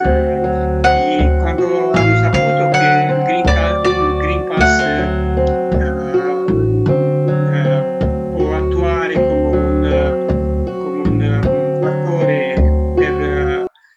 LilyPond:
<<
  \new Staff \with { instrumentName = "Mandolin" } { \time 12/8 \key d \mixolydian \tempo 4. = 53 fis''4 fis''4. f''8 f''8 fis''4 d''8 d''4 | fis''2 r1 | r1. | }
  \new Staff \with { instrumentName = "Steel-string acoustic guitar" } { \clef bass \time 12/8 \key d \mixolydian << { <fis c'>8 fis8 c'4 fis'4 c'8 fis8 c'4 fis'4 | a16 c'16 fis8 c'4 fis'4 c'8 fis8 c'4 fis'4 | c'8 fis8 c'4 fis'4 c'8 fis8 c'4 fis'4 | } \\ { d,4 r8 d4 r8 d,4 r8 d4 r8 | d,4 r8 d4 r8 d,4 r8 d4 r8 | d,4 r8 d4 r8 d,4 r8 d4 r8 | } >> }
  \new Staff \with { instrumentName = "Upright bass" } { \clef bass \time 12/8 \key d \mixolydian d,4. d,8 r8 a,,8 d4. d,4. | d,4. d,8 r8 a,,8 d4. d,4. | d,4. d,8 r8 a,,8 d4. d,4. | }
>>